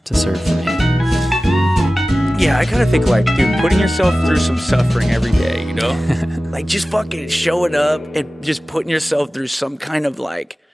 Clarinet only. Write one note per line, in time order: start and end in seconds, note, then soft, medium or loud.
0.69 0.79 C#4 medium
0.80 1.01 D#4 medium
0.99 1.32 E4 medium
1.32 1.38 F#4 medium
1.45 1.94 F#4 medium
1.97 2.11 D#4 medium
2.09 2.62 C#4 medium
3.27 3.38 C#4 medium
3.39 3.52 D#4 medium
3.53 3.58 D#4 medium
3.59 3.70 E4 medium
3.70 4.01 D#4 medium
4.03 4.97 B3 medium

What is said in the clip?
to serve for me. Yeah, I kind of think like, dude, putting yourself through some suffering every day, you know, like just fucking showing up and just putting yourself through some kind of like